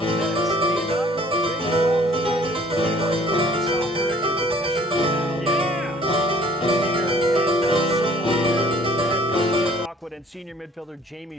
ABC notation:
X:1
M:3/4
L:1/16
Q:1/4=109
K:Ddor
V:1 name="Harpsichord"
[CA] [Ec] [Fd] [Ge] [Fd] [Ec] [DB]2 [Ae] [Fd] [Ec] [CA] | [EB]3 [CA] [B,^G] [CA] [Ec] [DB] [CA] [DB] [Ec] [=Ge] | [Fd] [Af] [Bg] [ca] [Bg] [Af] [Ge] [Bg] [da] [Bg] [Af] [Fd] | [Ae]3 [Fd] [E^c]3 [Ge] [Fd] [Ge] [Af]2 |
[K:C] [Fd] [Ge] [Af] [Bg] [Bf] [Ge] [Fd] [DB] [Ec] [DB] [CA]2 | [E_B] [Fd] [Ge] [Af] [Ge] [Fd] [Ge]2 [Af] [Fd] [Ec]2 |]
V:2 name="Harpsichord" clef=bass
[A,,E,A,]12 | [^G,,E,B,]8 [A,,E,A,]4 | [D,,F,A,]12 | [^C,,E,A,]8 [D,,D,F,A,]4 |
[K:C] [B,,F,G,]8 [C,E,G,C]4 | [_B,,E,G,C]8 [A,,F,A,C]4 |]